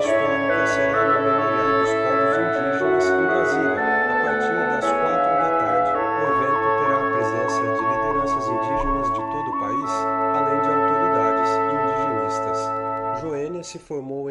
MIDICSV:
0, 0, Header, 1, 6, 480
1, 0, Start_track
1, 0, Key_signature, 3, "major"
1, 0, Tempo, 907716
1, 17, Time_signature, 3, 2, 24, 8
1, 977, Tempo, 953895
1, 1937, Tempo, 1048951
1, 2417, Tempo, 1129944
1, 2897, Tempo, 1202405
1, 3377, Tempo, 1307190
1, 3857, Tempo, 1398601
1, 4337, Tempo, 1354402
1, 5759, End_track
2, 0, Start_track
2, 0, Title_t, "Flute"
2, 0, Program_c, 0, 73
2, 22, Note_on_c, 0, 76, 62
2, 136, Note_on_c, 0, 73, 54
2, 144, Note_off_c, 0, 76, 0
2, 258, Note_on_c, 0, 76, 52
2, 266, Note_off_c, 0, 73, 0
2, 372, Note_on_c, 0, 73, 50
2, 380, Note_off_c, 0, 76, 0
2, 493, Note_off_c, 0, 73, 0
2, 497, Note_on_c, 0, 76, 56
2, 613, Note_on_c, 0, 73, 50
2, 621, Note_off_c, 0, 76, 0
2, 731, Note_on_c, 0, 76, 50
2, 739, Note_off_c, 0, 73, 0
2, 855, Note_on_c, 0, 73, 45
2, 863, Note_off_c, 0, 76, 0
2, 976, Note_off_c, 0, 73, 0
2, 979, Note_on_c, 0, 76, 50
2, 1101, Note_on_c, 0, 73, 48
2, 1109, Note_off_c, 0, 76, 0
2, 1223, Note_on_c, 0, 76, 49
2, 1231, Note_off_c, 0, 73, 0
2, 1332, Note_on_c, 0, 73, 42
2, 1340, Note_off_c, 0, 76, 0
2, 1452, Note_off_c, 0, 73, 0
2, 1460, Note_on_c, 0, 76, 51
2, 1575, Note_on_c, 0, 78, 44
2, 1583, Note_off_c, 0, 76, 0
2, 1698, Note_on_c, 0, 76, 49
2, 1706, Note_off_c, 0, 78, 0
2, 1823, Note_on_c, 0, 78, 42
2, 1831, Note_off_c, 0, 76, 0
2, 1942, Note_off_c, 0, 78, 0
2, 1950, Note_on_c, 0, 78, 44
2, 2059, Note_on_c, 0, 81, 40
2, 2066, Note_off_c, 0, 78, 0
2, 2185, Note_on_c, 0, 78, 42
2, 2191, Note_off_c, 0, 81, 0
2, 2310, Note_on_c, 0, 81, 35
2, 2317, Note_off_c, 0, 78, 0
2, 2425, Note_off_c, 0, 81, 0
2, 2429, Note_on_c, 0, 80, 38
2, 2537, Note_on_c, 0, 77, 38
2, 2544, Note_off_c, 0, 80, 0
2, 2664, Note_on_c, 0, 80, 40
2, 2671, Note_off_c, 0, 77, 0
2, 2782, Note_on_c, 0, 77, 35
2, 2789, Note_off_c, 0, 80, 0
2, 2901, Note_off_c, 0, 77, 0
2, 2905, Note_on_c, 0, 81, 41
2, 3022, Note_on_c, 0, 85, 35
2, 3028, Note_off_c, 0, 81, 0
2, 3144, Note_on_c, 0, 81, 37
2, 3150, Note_off_c, 0, 85, 0
2, 3266, Note_on_c, 0, 85, 32
2, 3272, Note_off_c, 0, 81, 0
2, 3383, Note_off_c, 0, 85, 0
2, 3388, Note_on_c, 0, 81, 36
2, 3504, Note_on_c, 0, 85, 32
2, 3509, Note_off_c, 0, 81, 0
2, 3617, Note_on_c, 0, 81, 32
2, 3623, Note_off_c, 0, 85, 0
2, 3735, Note_on_c, 0, 85, 31
2, 3741, Note_off_c, 0, 81, 0
2, 3859, Note_off_c, 0, 85, 0
2, 3865, Note_on_c, 0, 81, 33
2, 3982, Note_on_c, 0, 85, 31
2, 3987, Note_off_c, 0, 81, 0
2, 4111, Note_on_c, 0, 81, 31
2, 4116, Note_off_c, 0, 85, 0
2, 4229, Note_on_c, 0, 85, 27
2, 4234, Note_off_c, 0, 81, 0
2, 4336, Note_off_c, 0, 85, 0
2, 4338, Note_on_c, 0, 81, 42
2, 5520, Note_off_c, 0, 81, 0
2, 5759, End_track
3, 0, Start_track
3, 0, Title_t, "Oboe"
3, 0, Program_c, 1, 68
3, 18, Note_on_c, 1, 73, 68
3, 500, Note_on_c, 1, 76, 65
3, 508, Note_off_c, 1, 73, 0
3, 733, Note_on_c, 1, 73, 59
3, 741, Note_off_c, 1, 76, 0
3, 978, Note_on_c, 1, 76, 58
3, 986, Note_off_c, 1, 73, 0
3, 1220, Note_on_c, 1, 78, 71
3, 1227, Note_off_c, 1, 76, 0
3, 1940, Note_off_c, 1, 78, 0
3, 1946, Note_on_c, 1, 81, 55
3, 2175, Note_on_c, 1, 78, 48
3, 2182, Note_off_c, 1, 81, 0
3, 2419, Note_off_c, 1, 78, 0
3, 2423, Note_on_c, 1, 76, 51
3, 2904, Note_on_c, 1, 73, 50
3, 2910, Note_off_c, 1, 76, 0
3, 4103, Note_off_c, 1, 73, 0
3, 4334, Note_on_c, 1, 76, 42
3, 5517, Note_off_c, 1, 76, 0
3, 5759, End_track
4, 0, Start_track
4, 0, Title_t, "Clarinet"
4, 0, Program_c, 2, 71
4, 33, Note_on_c, 2, 73, 89
4, 260, Note_on_c, 2, 71, 83
4, 268, Note_off_c, 2, 73, 0
4, 492, Note_off_c, 2, 71, 0
4, 495, Note_on_c, 2, 69, 98
4, 1434, Note_off_c, 2, 69, 0
4, 1457, Note_on_c, 2, 66, 73
4, 1702, Note_on_c, 2, 68, 71
4, 1709, Note_off_c, 2, 66, 0
4, 1945, Note_on_c, 2, 69, 73
4, 1952, Note_off_c, 2, 68, 0
4, 2421, Note_off_c, 2, 69, 0
4, 2424, Note_on_c, 2, 73, 72
4, 2660, Note_on_c, 2, 71, 55
4, 2667, Note_off_c, 2, 73, 0
4, 2903, Note_on_c, 2, 69, 62
4, 2909, Note_off_c, 2, 71, 0
4, 3860, Note_off_c, 2, 69, 0
4, 4338, Note_on_c, 2, 69, 52
4, 5521, Note_off_c, 2, 69, 0
4, 5759, End_track
5, 0, Start_track
5, 0, Title_t, "French horn"
5, 0, Program_c, 3, 60
5, 40, Note_on_c, 3, 64, 63
5, 146, Note_on_c, 3, 61, 55
5, 154, Note_off_c, 3, 64, 0
5, 268, Note_on_c, 3, 64, 51
5, 275, Note_off_c, 3, 61, 0
5, 389, Note_on_c, 3, 61, 47
5, 397, Note_off_c, 3, 64, 0
5, 501, Note_off_c, 3, 61, 0
5, 512, Note_on_c, 3, 64, 51
5, 634, Note_on_c, 3, 61, 47
5, 642, Note_off_c, 3, 64, 0
5, 744, Note_on_c, 3, 64, 49
5, 752, Note_off_c, 3, 61, 0
5, 866, Note_on_c, 3, 61, 51
5, 874, Note_off_c, 3, 64, 0
5, 981, Note_off_c, 3, 61, 0
5, 984, Note_on_c, 3, 64, 54
5, 1103, Note_on_c, 3, 61, 47
5, 1110, Note_off_c, 3, 64, 0
5, 1216, Note_on_c, 3, 64, 50
5, 1223, Note_off_c, 3, 61, 0
5, 1339, Note_on_c, 3, 61, 44
5, 1347, Note_off_c, 3, 64, 0
5, 1454, Note_off_c, 3, 61, 0
5, 1457, Note_on_c, 3, 64, 51
5, 1581, Note_on_c, 3, 61, 45
5, 1588, Note_off_c, 3, 64, 0
5, 1696, Note_on_c, 3, 64, 45
5, 1703, Note_off_c, 3, 61, 0
5, 1815, Note_on_c, 3, 61, 41
5, 1823, Note_off_c, 3, 64, 0
5, 1938, Note_off_c, 3, 61, 0
5, 1944, Note_on_c, 3, 57, 44
5, 2056, Note_on_c, 3, 59, 39
5, 2063, Note_off_c, 3, 57, 0
5, 2177, Note_on_c, 3, 57, 39
5, 2184, Note_off_c, 3, 59, 0
5, 2303, Note_on_c, 3, 59, 41
5, 2310, Note_off_c, 3, 57, 0
5, 2422, Note_off_c, 3, 59, 0
5, 2426, Note_on_c, 3, 64, 43
5, 2540, Note_on_c, 3, 62, 36
5, 2546, Note_off_c, 3, 64, 0
5, 2665, Note_on_c, 3, 64, 38
5, 2671, Note_off_c, 3, 62, 0
5, 2783, Note_on_c, 3, 62, 35
5, 2790, Note_off_c, 3, 64, 0
5, 2902, Note_off_c, 3, 62, 0
5, 2906, Note_on_c, 3, 64, 37
5, 3026, Note_on_c, 3, 61, 33
5, 3032, Note_off_c, 3, 64, 0
5, 3139, Note_on_c, 3, 64, 33
5, 3145, Note_off_c, 3, 61, 0
5, 3257, Note_on_c, 3, 61, 34
5, 3263, Note_off_c, 3, 64, 0
5, 3378, Note_off_c, 3, 61, 0
5, 3380, Note_on_c, 3, 64, 35
5, 3495, Note_on_c, 3, 61, 31
5, 3500, Note_off_c, 3, 64, 0
5, 3613, Note_on_c, 3, 64, 32
5, 3618, Note_off_c, 3, 61, 0
5, 3737, Note_on_c, 3, 61, 33
5, 3742, Note_off_c, 3, 64, 0
5, 3858, Note_off_c, 3, 61, 0
5, 3860, Note_on_c, 3, 64, 35
5, 3977, Note_on_c, 3, 61, 31
5, 3982, Note_off_c, 3, 64, 0
5, 4100, Note_on_c, 3, 64, 30
5, 4105, Note_off_c, 3, 61, 0
5, 4220, Note_on_c, 3, 61, 29
5, 4226, Note_off_c, 3, 64, 0
5, 4332, Note_off_c, 3, 61, 0
5, 4334, Note_on_c, 3, 61, 37
5, 5517, Note_off_c, 3, 61, 0
5, 5759, End_track
6, 0, Start_track
6, 0, Title_t, "Bassoon"
6, 0, Program_c, 4, 70
6, 23, Note_on_c, 4, 45, 68
6, 1293, Note_off_c, 4, 45, 0
6, 1458, Note_on_c, 4, 42, 61
6, 1945, Note_on_c, 4, 38, 53
6, 1952, Note_off_c, 4, 42, 0
6, 2421, Note_off_c, 4, 38, 0
6, 2424, Note_on_c, 4, 40, 45
6, 2903, Note_on_c, 4, 45, 46
6, 2909, Note_off_c, 4, 40, 0
6, 4180, Note_off_c, 4, 45, 0
6, 4339, Note_on_c, 4, 45, 43
6, 5522, Note_off_c, 4, 45, 0
6, 5759, End_track
0, 0, End_of_file